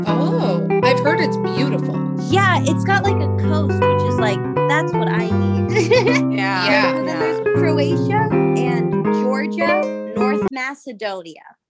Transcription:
0.07 E3 G3 D4 E4 B4
0.32 E4
0.43 G3
0.70 G4
0.82 B2 B4
1.07 A4
1.19 G3
1.44 F#4
1.57 D3 F#3 C4
1.82 C4
1.94 F#3 C4
2.19 F#4
2.30 A2
2.56 C4
2.67 F#3
2.94 F#4
3.05 G2 G3 B3 F#4 A4
3.44 G3 B3
3.69 F#4
3.82 D3 B4
4.08 B3
4.18 B2 F#4
4.44 C3
4.56 D3 B4
4.81 F4
4.93 E3 A4
5.17 F3 G4
5.30 G2 G3 A#3 F4
5.57 F4
5.69 A#2
5.95 B2
6.07 C3 C4 E4 D5
6.69 C4 D5
6.83 C5
7.21 A4
7.46 G#4
7.54 A#2 F3 C#4
7.91 C3
8.18 C#3
8.30 D#3 G3 C4 F4 G4
8.67 F3
8.93 G3
9.05 G#3 D#4 G#4 A#4
9.61 C#5
9.66 D#4 D5
9.83 C5
10.17 G#3
10.21 G#4
10.42 G3

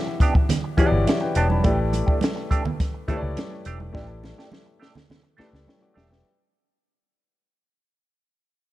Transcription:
Already playing: E3 E4 F#4 G4 D5 E5
0.07 muted clean electric guitar stroke
0.20 B3 D4 G4, kick, closed hi-hat
0.35 muted clean electric guitar stroke, kick
0.49 muted clean electric guitar stroke, snare, closed hi-hat, muted conga, low conga
0.64 muted clean electric guitar stroke
0.77 E3 B3 D4 E4 F#4 G4 A4 C#5, muted fingered electric bass stroke, kick, closed hi-hat, muted conga
0.86 D5
0.92 G1, muted clean electric guitar stroke
1.07 G4 E5, snare, closed hi-hat, high conga
1.21 B4 G5, muted clean electric guitar stroke
1.35 E1 B3 D4 G4 C#5 A5, closed hi-hat
1.50 D5 B5, high conga
1.64 A1 A3 D4 E4 G4 B4 D5, kick, closed hi-hat, muted conga
1.93 muted clean electric guitar stroke, closed hi-hat, muted conga
2.06 A3 D4 G4, kick
2.21 snare, closed hi-hat, high conga
2.36 muted clean electric guitar stroke
2.51 A3 D4 G4, kick, closed hi-hat
2.65 muted clean electric guitar stroke, low conga
2.80 muted clean electric guitar stroke, kick, snare, closed hi-hat, muted conga
2.94 muted clean electric guitar stroke
3.08 A3 D4 E4 G4 A4 B4 C#5, muted fingered electric bass stroke, kick, closed hi-hat, muted conga, low conga
3.17 D5
3.23 C#2, muted clean electric guitar stroke
3.37 snare, closed hi-hat, high conga
3.51 muted clean electric guitar stroke
3.65 E1 A3 D4 G4, closed hi-hat
3.80 muted clean electric guitar stroke, high conga
3.93 A1 A3 D4 E4 G4 B4 D5, kick, snare
4.23 muted clean electric guitar stroke, snare, muted conga
4.38 A3 D4 G4, snare
4.52 snare, high conga
4.66 muted clean electric guitar stroke
4.80 A3 D4 G4, snare
4.95 muted clean electric guitar stroke, snare, low conga
5.10 muted clean electric guitar stroke, snare, muted conga, low conga
5.23 muted clean electric guitar stroke
5.37 A3 D4 E4 G4 A4 B4 D5 A5, muted fingered electric bass stroke, snare, muted conga
5.52 C#2, muted clean electric guitar stroke, snare
5.67 E4 C#5 G5, snare, high conga
5.81 F#4 D5, muted clean electric guitar stroke
5.94 E1 A3 D4 G4 E5, snare, high conga
6.10 B4 G5, muted clean electric guitar stroke, snare, high conga

